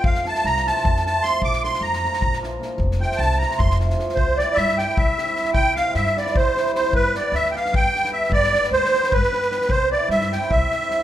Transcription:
<<
  \new Staff \with { instrumentName = "Accordion" } { \time 7/8 \key f \major \tempo 4 = 152 f''8 a''8 bes''8 a''4 a''8 c'''8 | d'''8 c'''8 bes''4. r4 | r8 g''8 a''8 bes''8 c'''8 r4 | \key c \major c''8 d''8 e''8 g''8 e''4. |
g''8 f''8 e''8 d''8 c''4 c''8 | b'8 d''8 e''16. g''32 f''8 g''4 e''8 | d''4 c''4 b'4. | c''8 d''8 e''8 g''8 e''4. | }
  \new Staff \with { instrumentName = "Hammered dulcimer" } { \time 7/8 \key f \major r8 <f a c' f'>8 r8 <f a c' f'>8 r8 <f a c' f'>8 <f a c' f'>8 | r8 <f bes d' f'>8 r8 <f bes d' f'>8 r8 <f bes d' f'>8 <f bes d' f'>8 | r8 <f a c' f'>8 r8 <f a c' f'>8 r8 <f a c' f'>8 <f a c' f'>8 | \key c \major r8 <g c' e' g'>8 r8 <g c' e' g'>8 r8 <g c' e' g'>8 <g c' e' g'>8 |
r8 <g c' e' g'>8 r8 <g c' e' g'>8 r8 <g c' e' g'>8 <g c' e' g'>8 | r8 <g b d' g'>8 r8 <g b d' g'>8 r8 <g b d' g'>8 <g b d' g'>8 | r8 <g b d' g'>8 r8 <g b d' g'>8 r8 <g b d' g'>8 <g b d' g'>8 | r8 <g c' e' g'>8 r8 <g c' e' g'>8 r8 <g c' e' g'>8 <g c' e' g'>8 | }
  \new Staff \with { instrumentName = "Upright bass" } { \clef bass \time 7/8 \key f \major f,4 c,4 f,4. | bes,,4 f,4 bes,,4. | f,,4 c,4 f,,4. | \key c \major c,4 g,4 c,8 r4 |
c,4 g,4 c,8 r4 | g,,4 d,4 g,,8 r4 | g,,4 d,4 g,,8 r4 | c,4 g,4 c,8 r4 | }
  \new DrumStaff \with { instrumentName = "Drums" } \drummode { \time 7/8 bd16 sn16 sn16 sn16 sn16 sn16 sn16 sn16 bd16 sn16 sn8 sn8 | bd16 sn16 sn16 sn16 sn16 sn16 sn16 sn16 bd16 sn16 sn8 sn8 | bd16 sn16 sn16 sn16 sn16 sn16 sn16 sn16 bd16 sn16 sn16 sn16 sn16 sn16 | bd8 sn8 sn16 sn16 sn16 sn16 bd8 sn16 sn16 sn16 sn16 |
bd8 sn8 sn16 sn16 sn16 sn16 bd8 sn16 sn16 sn16 sn16 | bd8 sn8 sn16 sn16 sn16 sn16 bd8 sn16 sn8 sn16 | bd16 sn16 sn16 sn16 sn16 sn16 sn16 sn16 bd16 sn16 sn16 sn16 sn16 sn16 | bd4 sn16 sn16 sn16 sn16 bd8 sn16 sn16 sn16 sn16 | }
>>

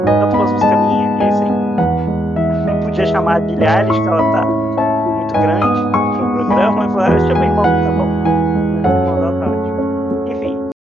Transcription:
<<
  \new Staff \with { instrumentName = "Grand piano" } { \time 3/4 \key e \major \tempo 4 = 102 << { dis''8 b''8 a''4 gis''4 | fis''4 e''8 dis''8 e''8. r16 | e''8 cis'''8 b''4 a''4 | gis''8 dis'''8 cis'''4 b''4 |
b'8 gis''8 fis''4 gis''4 | fis''2 r4 | } \\ { <b' gis''>4 dis''4 <b' dis''>4 | b'4. r8 <gis' b'>4 | <a' cis''>4 e''4 <cis'' e''>4 | <b' dis''>4 gis''4 <dis'' gis''>4 |
<fis' gis'>4 b'4 b'4 | <a' cis''>2 r4 | } >> }
  \new Staff \with { instrumentName = "Grand piano" } { \clef bass \time 3/4 \key e \major gis,8 b8 gis8 b8 gis8 b8 | e,8 gis8 e8 gis8 e8 gis8 | a,8 e'8 cis'8 e'8 cis'8 e'8 | gis,8 b8 gis8 b8 gis8 b8 |
e,8 gis8 e8 gis8 e8 gis8 | fis,8 cis'8 a8 cis'8 a8 cis'8 | }
>>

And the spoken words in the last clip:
canta umas músicas minhas, e é isso aí. Não podia chamar a Eilish, que ela tá muito grande pro programa, falou, ah, chama o irmão, tá bom. Né? O irmão dela tá ótimo. Enfim,